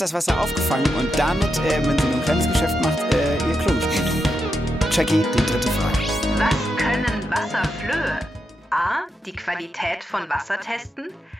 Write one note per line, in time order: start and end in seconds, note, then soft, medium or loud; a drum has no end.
0.29 0.53 D#1 medium
0.29 4.78 F#3 medium
0.29 4.78 A#3 medium
0.29 0.35 D#4 medium
0.29 0.35 D#4 loud
0.29 7.04 D#4 medium
0.29 0.35 F#4 medium
0.29 0.35 A#4 medium
0.29 0.81 A#4 medium
0.29 kick loud
0.29 closed hi-hat medium
0.43 0.53 A#3 medium
0.43 closed hi-hat soft
0.57 0.69 D#2 medium
0.57 0.70 F#3 loud
0.57 closed hi-hat medium
0.71 0.81 D#3 loud
0.71 1.10 D#4 medium
0.71 1.10 F#4 medium
0.71 1.10 G#4 medium
0.71 closed hi-hat soft
0.85 1.09 D#1 medium
0.85 0.91 D#4 loud
0.85 1.14 A#4 medium
0.85 kick loud
0.85 snare loud
0.85 closed hi-hat medium
0.99 1.13 A#3 medium
0.99 closed hi-hat soft
1.13 1.37 D#1 medium
1.13 1.20 D#4 loud
1.13 1.25 D#4 medium
1.13 1.25 F#4 medium
1.13 1.25 A#4 loud
1.13 1.41 C#5 medium
1.13 closed hi-hat medium
1.28 1.38 A#3 medium
1.28 closed hi-hat soft
1.42 1.65 D#1 medium
1.42 1.55 F#3 loud
1.42 1.68 D#5 loud
1.42 kick loud
1.42 closed hi-hat medium
1.56 1.66 D#3 loud
1.56 1.95 D#4 medium
1.56 1.95 F#4 medium
1.56 1.95 A#4 loud
1.56 closed hi-hat soft
1.70 1.94 D#1 medium
1.70 1.76 D#4 loud
1.70 2.28 D#5 loud
1.70 closed hi-hat medium
1.84 1.98 A#3 medium
1.84 closed hi-hat soft
1.98 2.22 D#2 medium
1.98 2.05 D#4 loud
1.98 2.52 D#4 medium
1.98 2.52 F#4 medium
1.98 2.52 A#4 medium
1.98 kick loud
1.98 snare loud
1.98 closed hi-hat medium
2.13 2.23 A#3 medium
2.13 closed hi-hat soft
2.27 2.50 D#1 medium
2.27 2.40 F#3 loud
2.27 2.85 F5 loud
2.27 closed hi-hat medium
2.41 2.51 D#3 loud
2.41 closed hi-hat soft
2.55 2.79 D#1 loud
2.55 2.62 D#4 medium
2.55 2.61 D#4 loud
2.55 2.62 F#4 medium
2.55 2.62 A#4 loud
2.55 kick loud
2.55 closed hi-hat medium
2.69 2.83 A#3 medium
2.69 closed hi-hat soft
2.83 2.95 D#2 medium
2.83 2.89 D#4 loud
2.83 3.64 D#5 loud
2.83 closed hi-hat medium
2.97 3.08 A#3 medium
2.97 3.37 D#4 medium
2.97 3.37 F#4 medium
2.97 3.37 G#4 medium
2.97 closed hi-hat soft
3.12 3.35 D#1 medium
3.12 3.25 F#3 loud
3.12 kick loud
3.12 snare loud
3.12 closed hi-hat medium
3.26 3.36 D#3 loud
3.26 closed hi-hat soft
3.40 3.63 D#1 medium
3.40 3.51 D#4 medium
3.40 3.46 D#4 loud
3.40 3.51 F#4 medium
3.40 3.51 A#4 loud
3.40 closed hi-hat medium
3.54 3.68 A#3 medium
3.54 closed hi-hat soft
3.68 3.92 D#1 medium
3.68 3.74 D#4 loud
3.68 4.49 A#4 medium
3.68 kick loud
3.68 closed hi-hat medium
3.82 3.93 A#3 medium
3.82 4.21 D#4 medium
3.82 4.21 F#4 medium
3.82 4.21 A#4 loud
3.82 closed hi-hat soft
3.97 4.20 D#1 medium
3.97 4.10 F#3 loud
3.97 closed hi-hat medium
4.11 4.21 D#3 loud
4.11 closed hi-hat soft
4.25 4.48 D#2 medium
4.25 4.31 D#4 loud
4.25 4.78 D#4 medium
4.25 4.78 F#4 medium
4.25 4.78 A#4 medium
4.25 kick loud
4.25 snare loud
4.25 closed hi-hat medium
4.39 4.52 A#3 medium
4.39 closed hi-hat soft
4.53 4.77 D#1 medium
4.53 4.59 D#4 loud
4.53 closed hi-hat medium
4.67 4.77 A#3 medium
4.67 closed hi-hat soft
4.81 5.05 G#1 loud
4.81 9.30 G#3 medium
4.81 4.95 G#3 loud
4.81 9.30 B3 medium
4.81 4.88 D#4 medium
4.81 4.88 G#4 medium
4.81 4.88 B4 loud
4.81 5.37 B4 medium
4.81 kick loud
4.81 closed hi-hat medium
4.96 5.06 D#3 loud
4.96 closed hi-hat soft
5.10 5.22 G#2 medium
5.10 5.16 D#4 loud
5.10 closed hi-hat medium
5.24 5.37 B3 medium
5.24 5.63 D#4 medium
5.24 5.63 G#4 medium
5.24 5.63 A#4 medium
5.24 closed hi-hat soft
5.38 5.62 G#1 medium
5.38 5.44 D#4 loud
5.38 5.67 B4 medium
5.38 kick loud
5.38 snare loud
5.38 closed hi-hat medium
5.52 5.62 B3 medium
5.52 closed hi-hat soft
5.66 5.90 G#1 medium
5.66 5.80 G#3 loud
5.66 5.77 D#4 medium
5.66 5.77 G#4 medium
5.66 5.77 B4 loud
5.66 6.64 C#5 medium
5.66 closed hi-hat medium
5.80 5.91 D#3 loud
5.80 closed hi-hat soft
5.94 6.18 G#1 medium
5.94 6.01 D#4 loud
5.94 kick loud
5.94 closed hi-hat medium
6.09 6.22 B3 medium
6.09 6.48 D#4 medium
6.09 6.48 G#4 medium
6.09 6.48 B4 loud
6.09 closed hi-hat soft
6.23 6.46 G#1 medium
6.23 6.29 D#4 loud
6.23 closed hi-hat medium
6.37 6.47 B3 medium
6.37 closed hi-hat soft
6.51 6.75 G#2 medium
6.51 6.65 G#3 loud
6.51 7.04 D#4 medium
6.51 7.04 G#4 medium
6.51 7.04 B4 medium
6.51 kick loud
6.51 snare loud
6.51 closed hi-hat medium
6.64 6.76 D#3 loud
6.64 7.07 B4 medium
6.64 closed hi-hat soft
6.79 7.03 G#1 medium
6.79 6.86 D#4 loud
6.79 closed hi-hat medium
6.94 7.07 B3 medium
6.94 closed hi-hat soft
7.08 7.31 G#1 loud
7.08 9.32 C#4 medium
7.08 7.14 D#4 loud
7.08 7.15 D#4 medium
7.08 7.15 G#4 medium
7.08 7.15 B4 medium
7.08 7.15 D#5 loud
7.08 kick loud
7.08 closed hi-hat medium
7.22 7.32 B3 medium
7.22 closed hi-hat soft
7.36 7.48 G#2 medium
7.36 7.50 G#3 loud
7.36 7.94 F5 loud
7.36 closed hi-hat medium
7.50 7.60 D#3 loud
7.50 7.89 D#4 medium
7.50 7.89 G#4 medium
7.50 7.89 A#4 medium
7.50 closed hi-hat soft
7.64 7.88 G#1 medium
7.64 7.71 D#4 loud
7.64 kick loud
7.64 snare loud
7.64 closed hi-hat medium
7.79 7.92 B3 medium
7.79 closed hi-hat soft
7.93 8.16 G#1 medium
7.93 8.04 D#4 medium
7.93 7.99 D#4 loud
7.93 8.04 G#4 medium
7.93 8.04 B4 loud
7.93 9.02 D#5 medium
7.93 closed hi-hat medium
8.07 8.17 B3 medium
8.07 closed hi-hat soft
8.21 8.45 G#1 medium
8.21 8.35 G#3 loud
8.21 kick loud
8.21 closed hi-hat medium
8.35 8.45 D#3 loud
8.35 8.74 D#4 medium
8.35 8.74 G#4 medium
8.35 8.74 B4 loud
8.35 closed hi-hat soft
8.49 8.73 G#1 medium
8.49 8.55 D#4 loud
8.49 closed hi-hat medium
8.63 8.77 B3 medium
8.63 closed hi-hat soft
8.78 9.01 G#2 medium
8.78 9.31 D#4 medium
8.78 8.84 D#4 loud
8.78 9.31 G#4 medium
8.78 9.31 B4 medium
8.78 kick loud
8.78 snare loud
8.78 closed hi-hat medium
8.92 9.02 B3 medium
8.92 closed hi-hat soft
9.06 9.30 G#1 medium
9.06 9.19 G#3 loud
9.06 closed hi-hat medium
9.20 9.30 D#3 loud
9.20 closed hi-hat soft